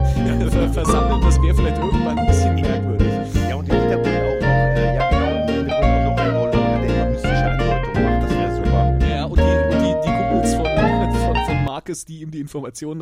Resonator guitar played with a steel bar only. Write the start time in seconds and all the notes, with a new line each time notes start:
3.72 F4
4.06 G#4
4.42 A#4
5.00 C5
5.13 D#5
5.71 D#5
5.82 C#5
6.17 A#4
6.53 A#4
6.76 G#4
9.38 A#4
9.73 A#4
10.07 C#5
10.65 D#5
10.76 F5
11.37 G5
11.48 F5